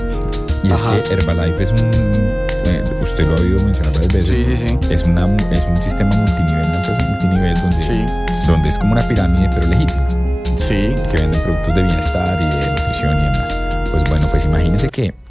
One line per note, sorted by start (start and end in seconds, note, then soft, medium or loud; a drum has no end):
0.00 0.40 F1 loud
0.00 4.79 D#3 medium
0.00 0.11 A#3 medium
0.00 1.91 A#3 medium
0.00 4.79 F4 medium
0.00 0.16 A#4 loud
0.12 0.47 D#3 medium
0.12 0.49 G#4 medium
0.32 open hi-hat soft
0.32 shaker medium
0.48 0.67 D#4 medium
0.48 1.59 A#4 loud
0.48 kick loud
0.48 open hi-hat medium
0.48 shaker medium
0.69 0.83 D#3 medium
0.69 shaker soft
0.84 1.03 F4 medium
0.84 open hi-hat soft
0.95 open hi-hat medium
1.04 1.19 D#3 medium
1.04 open hi-hat soft
1.04 shaker medium
1.20 1.39 A#3 medium
1.20 finger snap medium
1.20 kick loud
1.20 shaker medium
1.31 shaker soft
1.41 1.55 D#3 medium
1.57 1.83 F1 loud
1.57 1.75 D#4 medium
1.57 3.04 C5 loud
1.76 1.92 D#3 medium
1.76 open hi-hat soft
1.76 shaker medium
1.93 3.30 F1 loud
1.93 2.11 D#3 medium
1.93 4.79 C4 medium
1.93 kick medium
1.93 open hi-hat medium
1.93 shaker medium
2.13 2.28 A#3 medium
2.13 shaker soft
2.29 2.64 D#3 medium
2.29 open hi-hat soft
2.49 finger snap medium
2.49 open hi-hat soft
2.49 shaker medium
2.65 2.83 D#4 medium
2.65 kick loud
2.65 open hi-hat medium
2.65 shaker medium
2.85 3.00 D#3 medium
2.85 shaker soft
3.01 3.19 F4 medium
3.01 4.10 A#4 loud
3.21 3.36 D#3 medium
3.21 open hi-hat soft
3.37 4.56 C2 medium
3.37 3.56 A#3 medium
3.37 kick loud
3.37 open hi-hat medium
3.37 shaker medium
3.57 3.72 D#3 medium
3.57 shaker soft
3.73 3.92 D#4 medium
3.73 open hi-hat soft
3.84 open hi-hat medium
3.93 4.08 D#3 medium
3.93 open hi-hat soft
3.93 shaker medium
4.02 open hi-hat soft
4.02 shaker medium
4.09 4.28 D#3 medium
4.09 finger snap medium
4.09 kick loud
4.09 open hi-hat medium
4.09 shaker medium
4.20 shaker soft
4.30 4.44 A#3 medium
4.30 shaker soft
4.46 4.80 D#3 medium
4.46 open hi-hat soft
4.66 4.77 C2 medium
4.66 shaker medium
4.81 6.18 F1 loud
4.81 10.57 F3 medium
4.81 10.57 G#3 medium
4.81 5.00 C4 medium
4.81 10.57 G#4 medium
4.81 14.89 G#4 medium
4.81 5.40 C5 medium
4.81 kick loud
4.81 open hi-hat medium
4.81 shaker medium
5.02 5.17 F3 medium
5.02 shaker soft
5.18 5.37 F4 medium
5.18 open hi-hat soft
5.38 5.53 F3 medium
5.38 5.92 D#5 medium
5.38 finger snap medium
5.38 open hi-hat soft
5.38 shaker medium
5.54 5.73 F4 medium
5.54 kick medium
5.54 open hi-hat medium
5.54 shaker medium
5.75 5.89 F3 medium
5.75 shaker soft
5.90 6.09 C4 medium
5.90 7.37 F5 loud
6.11 6.25 F3 medium
6.11 open hi-hat soft
6.11 shaker medium
6.27 6.45 F3 medium
6.27 kick loud
6.27 open hi-hat medium
6.27 shaker medium
6.47 6.61 G#3 medium
6.47 shaker soft
6.63 6.98 F3 medium
6.63 open hi-hat soft
6.73 open hi-hat soft
6.83 open hi-hat soft
6.83 shaker medium
6.99 7.17 C4 medium
6.99 finger snap medium
6.99 kick medium
6.99 open hi-hat medium
6.99 shaker medium
7.19 7.33 F3 medium
7.19 shaker soft
7.35 7.61 F1 loud
7.35 7.53 F4 medium
7.35 7.71 G5 loud
7.55 7.69 F3 medium
7.55 open hi-hat soft
7.55 shaker medium
7.71 9.08 F1 loud
7.71 7.89 F4 medium
7.71 8.82 G#5 loud
7.71 kick loud
7.71 open hi-hat medium
7.81 shaker medium
7.92 8.06 F3 medium
7.92 shaker soft
8.07 8.25 C4 medium
8.07 open hi-hat soft
8.27 8.42 F3 medium
8.27 finger snap medium
8.27 open hi-hat soft
8.27 shaker soft
8.32 shaker soft
8.36 shaker soft
8.40 8.62 F3 medium
8.40 kick medium
8.40 open hi-hat medium
8.40 shaker medium
8.44 shaker medium
8.64 8.78 G#3 medium
8.64 shaker soft
8.80 9.14 F3 medium
8.80 9.16 F5 loud
9.00 open hi-hat soft
9.00 shaker medium
9.16 10.34 C2 loud
9.16 9.34 C4 medium
9.16 10.21 F5 medium
9.16 kick loud
9.16 open hi-hat medium
9.16 shaker medium
9.36 9.50 F3 medium
9.36 shaker soft
9.52 9.70 F4 medium
9.52 open hi-hat soft
9.62 open hi-hat medium
9.72 9.87 F3 medium
9.72 open hi-hat soft
9.87 10.06 F4 medium
9.87 finger snap medium
9.87 kick loud
9.87 open hi-hat medium
9.87 shaker medium
10.08 10.22 F3 medium
10.08 shaker soft
10.24 10.42 C4 medium
10.44 10.56 C2 medium
10.44 10.59 F3 medium
10.44 open hi-hat soft
10.44 shaker medium
10.60 11.97 F1 loud
10.60 10.79 D#3 medium
10.60 14.89 D#3 medium
10.60 14.89 A#3 medium
10.60 14.89 F4 medium
10.60 11.19 C5 medium
10.60 kick medium
10.60 open hi-hat medium
10.60 shaker medium
10.81 10.95 A#3 medium
10.81 shaker soft
10.97 11.31 D#3 medium
10.97 open hi-hat soft
11.17 11.33 A#4 medium
11.17 finger snap medium
11.17 open hi-hat soft
11.17 shaker medium
11.32 11.51 D#4 medium
11.32 11.71 D#5 loud
11.32 kick loud
11.32 open hi-hat medium
11.32 shaker medium
11.53 11.67 D#3 medium
11.69 11.87 F4 medium
11.69 14.89 F5 loud
11.89 12.04 D#3 medium
11.89 open hi-hat soft
11.89 shaker medium
12.05 12.23 F4 medium
12.05 kick medium
12.05 open hi-hat medium
12.05 shaker medium
12.26 12.40 D#3 medium
12.26 shaker soft
12.41 12.60 D#4 medium
12.41 open hi-hat soft
12.51 open hi-hat medium
12.61 12.76 D#3 medium
12.61 open hi-hat soft
12.61 shaker medium
12.69 open hi-hat soft
12.77 12.96 D#3 medium
12.77 finger snap medium
12.77 kick medium
12.77 open hi-hat medium
12.77 shaker medium
12.97 13.12 A#3 medium
12.97 shaker soft
13.13 13.40 F1 loud
13.13 13.48 D#3 medium
13.34 open hi-hat soft
13.34 shaker medium
13.49 14.86 F1 loud
13.49 13.68 D#4 medium
13.49 open hi-hat medium
13.49 shaker medium
13.70 13.85 D#3 medium
13.70 shaker soft
13.86 14.04 F4 medium
13.86 open hi-hat soft
14.06 14.20 D#3 medium
14.06 finger snap medium
14.06 open hi-hat soft
14.06 shaker medium
14.10 shaker medium
14.16 shaker soft
14.21 14.40 F4 medium
14.21 open hi-hat medium
14.21 shaker medium
14.28 shaker soft
14.34 shaker soft
14.42 14.57 D#3 medium
14.42 open hi-hat soft
14.42 shaker soft
14.52 open hi-hat soft
14.58 14.76 D#4 medium
14.64 open hi-hat soft
14.78 14.89 D#3 medium
14.78 open hi-hat soft
14.78 shaker medium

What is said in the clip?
Y Ajá. es que Herbalife es un... eh, usted lo ha oído mencionar varias veces. Sí, sí, sí. Es, una, es un sistema multinivel, una empresa multinivel donde, donde es como una pirámide, pero legítima. Sí. Que venden productos de bienestar y de nutrición y demás. Pues bueno, pues imagínese que